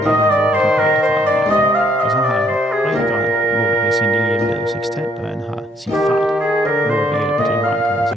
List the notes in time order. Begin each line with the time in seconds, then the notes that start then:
0.02 D#3 D#4 A#4 D#5 F5
0.10 D#5
0.29 D5
0.53 C5
0.78 A#4
1.03 C5
1.26 D5
1.46 G#3 D#4 G#4
1.50 C3 D#5
1.75 F5
1.99 D#5 F5
2.23 D5
2.47 C5 D5
2.53 C5
2.72 G#4
2.93 A#3 D#4 G4 A#4
2.97 A#2 A#4
4.39 A#3 D4 F4
5.87 A#3 D#4 G4
5.92 D#3 G4
6.40 G#4
6.65 D3 A#4 C5
6.90 C5
7.14 D5
7.38 A#2 D#5
7.63 F5